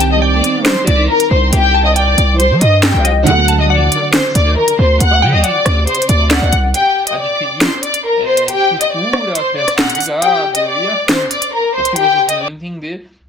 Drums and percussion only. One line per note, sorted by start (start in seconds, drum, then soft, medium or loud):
0.00 closed hi-hat medium
0.44 closed hi-hat medium
0.66 snare loud
0.66 clap medium
0.66 closed hi-hat medium
0.87 closed hi-hat medium
1.20 closed hi-hat medium
1.53 closed hi-hat medium
1.96 closed hi-hat medium
2.18 closed hi-hat medium
2.40 closed hi-hat medium
2.61 closed hi-hat medium
2.83 snare loud
2.83 clap loud
2.83 closed hi-hat medium
3.05 closed hi-hat medium
3.27 closed hi-hat medium
3.48 closed hi-hat medium
3.92 closed hi-hat medium
4.14 snare loud
4.14 clap medium
4.14 closed hi-hat medium
4.35 closed hi-hat medium
4.68 closed hi-hat medium
5.00 closed hi-hat medium
5.44 closed hi-hat medium
5.66 cross-stick loud
5.66 closed hi-hat medium
5.87 closed hi-hat soft
5.95 closed hi-hat medium
6.02 closed hi-hat medium
6.09 closed hi-hat medium
6.31 snare loud
6.31 clap loud
6.31 closed hi-hat medium
6.53 closed hi-hat medium
6.74 closed hi-hat medium
7.07 closed hi-hat medium
7.61 snare loud
7.61 clap medium
7.61 closed hi-hat medium
7.83 closed hi-hat medium
7.94 closed hi-hat medium
8.37 closed hi-hat medium
8.48 closed hi-hat medium
8.81 closed hi-hat medium
9.13 cross-stick loud
9.35 closed hi-hat medium
9.68 cross-stick medium
9.68 closed hi-hat medium
9.79 snare loud
9.79 clap loud
9.90 closed hi-hat medium
9.95 closed hi-hat medium
10.00 closed hi-hat medium
10.00 open hi-hat medium
10.06 closed hi-hat soft
10.22 closed hi-hat medium
10.55 closed hi-hat medium
11.09 snare loud
11.09 clap medium
11.09 closed hi-hat medium
11.31 closed hi-hat medium
11.42 closed hi-hat medium
11.85 closed hi-hat medium
11.96 closed hi-hat medium
12.29 closed hi-hat medium